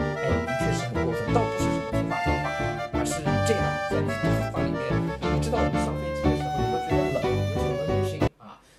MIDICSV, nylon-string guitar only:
0, 0, Header, 1, 2, 480
1, 0, Start_track
1, 0, Key_signature, -1, "minor"
1, 0, Tempo, 330215
1, 429, Time_signature, 3, 2, 24, 8
1, 12031, End_track
2, 0, Start_track
2, 0, Title_t, "Nylon-string guitar"
2, 0, Program_c, 0, 24
2, 0, Note_on_c, 0, 50, 65
2, 0, Note_on_c, 0, 58, 66
2, 0, Note_on_c, 0, 62, 70
2, 0, Note_on_c, 0, 67, 72
2, 180, Note_off_c, 0, 50, 0
2, 186, Note_off_c, 0, 62, 0
2, 188, Note_off_c, 0, 58, 0
2, 188, Note_off_c, 0, 67, 0
2, 403, Note_on_c, 0, 52, 79
2, 412, Note_on_c, 0, 55, 77
2, 426, Note_on_c, 0, 64, 98
2, 545, Note_off_c, 0, 52, 0
2, 549, Note_off_c, 0, 55, 0
2, 556, Note_off_c, 0, 64, 0
2, 873, Note_on_c, 0, 52, 59
2, 887, Note_on_c, 0, 55, 66
2, 887, Note_on_c, 0, 64, 71
2, 1129, Note_off_c, 0, 52, 0
2, 1135, Note_off_c, 0, 55, 0
2, 1136, Note_off_c, 0, 64, 0
2, 1374, Note_on_c, 0, 52, 71
2, 1378, Note_on_c, 0, 55, 69
2, 1386, Note_on_c, 0, 64, 71
2, 1616, Note_off_c, 0, 52, 0
2, 1618, Note_off_c, 0, 55, 0
2, 1622, Note_off_c, 0, 64, 0
2, 1851, Note_on_c, 0, 52, 74
2, 1865, Note_on_c, 0, 57, 80
2, 1867, Note_on_c, 0, 61, 85
2, 1870, Note_on_c, 0, 64, 85
2, 1979, Note_off_c, 0, 52, 0
2, 1986, Note_off_c, 0, 57, 0
2, 1987, Note_off_c, 0, 61, 0
2, 1989, Note_off_c, 0, 64, 0
2, 2317, Note_on_c, 0, 52, 58
2, 2319, Note_on_c, 0, 57, 66
2, 2330, Note_on_c, 0, 61, 67
2, 2331, Note_on_c, 0, 64, 65
2, 2569, Note_off_c, 0, 52, 0
2, 2570, Note_off_c, 0, 57, 0
2, 2575, Note_off_c, 0, 61, 0
2, 2575, Note_off_c, 0, 64, 0
2, 2789, Note_on_c, 0, 57, 58
2, 2797, Note_on_c, 0, 52, 65
2, 2803, Note_on_c, 0, 64, 68
2, 2804, Note_on_c, 0, 61, 66
2, 3049, Note_off_c, 0, 57, 0
2, 3053, Note_off_c, 0, 52, 0
2, 3056, Note_off_c, 0, 61, 0
2, 3056, Note_off_c, 0, 64, 0
2, 3282, Note_on_c, 0, 50, 69
2, 3286, Note_on_c, 0, 57, 69
2, 3302, Note_on_c, 0, 62, 80
2, 3304, Note_on_c, 0, 65, 79
2, 3423, Note_off_c, 0, 50, 0
2, 3425, Note_off_c, 0, 57, 0
2, 3433, Note_off_c, 0, 62, 0
2, 3434, Note_off_c, 0, 65, 0
2, 3766, Note_on_c, 0, 50, 57
2, 3776, Note_on_c, 0, 57, 59
2, 3778, Note_on_c, 0, 62, 65
2, 3784, Note_on_c, 0, 65, 62
2, 4021, Note_off_c, 0, 50, 0
2, 4026, Note_off_c, 0, 57, 0
2, 4027, Note_off_c, 0, 62, 0
2, 4030, Note_off_c, 0, 65, 0
2, 4266, Note_on_c, 0, 50, 64
2, 4266, Note_on_c, 0, 57, 60
2, 4276, Note_on_c, 0, 62, 70
2, 4279, Note_on_c, 0, 65, 68
2, 4507, Note_off_c, 0, 50, 0
2, 4507, Note_off_c, 0, 57, 0
2, 4512, Note_off_c, 0, 62, 0
2, 4514, Note_off_c, 0, 65, 0
2, 4733, Note_on_c, 0, 50, 74
2, 4738, Note_on_c, 0, 55, 79
2, 4739, Note_on_c, 0, 58, 86
2, 4744, Note_on_c, 0, 67, 86
2, 4745, Note_on_c, 0, 62, 83
2, 4864, Note_off_c, 0, 50, 0
2, 4866, Note_off_c, 0, 55, 0
2, 4867, Note_off_c, 0, 58, 0
2, 4869, Note_off_c, 0, 67, 0
2, 4870, Note_off_c, 0, 62, 0
2, 5210, Note_on_c, 0, 50, 64
2, 5217, Note_on_c, 0, 55, 58
2, 5217, Note_on_c, 0, 62, 65
2, 5218, Note_on_c, 0, 58, 62
2, 5222, Note_on_c, 0, 67, 68
2, 5454, Note_off_c, 0, 50, 0
2, 5458, Note_off_c, 0, 55, 0
2, 5458, Note_off_c, 0, 58, 0
2, 5458, Note_off_c, 0, 62, 0
2, 5460, Note_off_c, 0, 67, 0
2, 5671, Note_on_c, 0, 50, 62
2, 5678, Note_on_c, 0, 62, 71
2, 5680, Note_on_c, 0, 55, 73
2, 5684, Note_on_c, 0, 58, 66
2, 5691, Note_on_c, 0, 67, 75
2, 5922, Note_off_c, 0, 50, 0
2, 5925, Note_off_c, 0, 62, 0
2, 5926, Note_off_c, 0, 55, 0
2, 5929, Note_off_c, 0, 58, 0
2, 5932, Note_off_c, 0, 67, 0
2, 6146, Note_on_c, 0, 52, 83
2, 6153, Note_on_c, 0, 61, 82
2, 6155, Note_on_c, 0, 55, 82
2, 6165, Note_on_c, 0, 64, 89
2, 6285, Note_off_c, 0, 52, 0
2, 6288, Note_off_c, 0, 61, 0
2, 6289, Note_off_c, 0, 55, 0
2, 6294, Note_off_c, 0, 64, 0
2, 6631, Note_on_c, 0, 52, 65
2, 6634, Note_on_c, 0, 55, 73
2, 6641, Note_on_c, 0, 61, 73
2, 6645, Note_on_c, 0, 64, 71
2, 6882, Note_off_c, 0, 52, 0
2, 6884, Note_off_c, 0, 55, 0
2, 6887, Note_off_c, 0, 61, 0
2, 6889, Note_off_c, 0, 64, 0
2, 7122, Note_on_c, 0, 52, 71
2, 7131, Note_on_c, 0, 55, 76
2, 7139, Note_on_c, 0, 61, 70
2, 7139, Note_on_c, 0, 64, 74
2, 7369, Note_off_c, 0, 52, 0
2, 7373, Note_off_c, 0, 55, 0
2, 7377, Note_off_c, 0, 61, 0
2, 7377, Note_off_c, 0, 64, 0
2, 7600, Note_on_c, 0, 57, 91
2, 7603, Note_on_c, 0, 53, 88
2, 7608, Note_on_c, 0, 62, 82
2, 7755, Note_off_c, 0, 57, 0
2, 7758, Note_off_c, 0, 53, 0
2, 7758, Note_off_c, 0, 62, 0
2, 8083, Note_on_c, 0, 53, 84
2, 8090, Note_on_c, 0, 57, 85
2, 8095, Note_on_c, 0, 62, 88
2, 8240, Note_off_c, 0, 62, 0
2, 8241, Note_off_c, 0, 53, 0
2, 8242, Note_off_c, 0, 57, 0
2, 8327, Note_on_c, 0, 53, 85
2, 8335, Note_on_c, 0, 57, 89
2, 8336, Note_on_c, 0, 62, 85
2, 8486, Note_off_c, 0, 53, 0
2, 8486, Note_off_c, 0, 62, 0
2, 8488, Note_off_c, 0, 57, 0
2, 9075, Note_on_c, 0, 50, 81
2, 9080, Note_on_c, 0, 57, 85
2, 9090, Note_on_c, 0, 62, 85
2, 9092, Note_on_c, 0, 66, 94
2, 9203, Note_off_c, 0, 50, 0
2, 9205, Note_off_c, 0, 57, 0
2, 9210, Note_off_c, 0, 62, 0
2, 9211, Note_off_c, 0, 66, 0
2, 9550, Note_on_c, 0, 50, 62
2, 9562, Note_on_c, 0, 62, 68
2, 9565, Note_on_c, 0, 57, 67
2, 9572, Note_on_c, 0, 66, 68
2, 9798, Note_off_c, 0, 50, 0
2, 9804, Note_off_c, 0, 62, 0
2, 9805, Note_off_c, 0, 57, 0
2, 9809, Note_off_c, 0, 66, 0
2, 10037, Note_on_c, 0, 50, 73
2, 10048, Note_on_c, 0, 57, 71
2, 10051, Note_on_c, 0, 66, 80
2, 10052, Note_on_c, 0, 62, 74
2, 10283, Note_off_c, 0, 50, 0
2, 10288, Note_off_c, 0, 57, 0
2, 10290, Note_off_c, 0, 62, 0
2, 10290, Note_off_c, 0, 66, 0
2, 10515, Note_on_c, 0, 55, 85
2, 10519, Note_on_c, 0, 59, 92
2, 10525, Note_on_c, 0, 66, 97
2, 10645, Note_off_c, 0, 55, 0
2, 10647, Note_off_c, 0, 59, 0
2, 10650, Note_off_c, 0, 66, 0
2, 10978, Note_on_c, 0, 55, 70
2, 10989, Note_on_c, 0, 59, 67
2, 10996, Note_on_c, 0, 66, 68
2, 11230, Note_off_c, 0, 55, 0
2, 11235, Note_off_c, 0, 59, 0
2, 11239, Note_off_c, 0, 66, 0
2, 11453, Note_on_c, 0, 55, 72
2, 11453, Note_on_c, 0, 59, 79
2, 11471, Note_on_c, 0, 66, 87
2, 11705, Note_off_c, 0, 55, 0
2, 11705, Note_off_c, 0, 59, 0
2, 11715, Note_off_c, 0, 66, 0
2, 11932, Note_on_c, 0, 47, 92
2, 11942, Note_on_c, 0, 50, 94
2, 11943, Note_on_c, 0, 62, 101
2, 11944, Note_on_c, 0, 59, 97
2, 11949, Note_on_c, 0, 66, 102
2, 12031, Note_off_c, 0, 47, 0
2, 12031, Note_off_c, 0, 50, 0
2, 12031, Note_off_c, 0, 59, 0
2, 12031, Note_off_c, 0, 62, 0
2, 12031, Note_off_c, 0, 66, 0
2, 12031, End_track
0, 0, End_of_file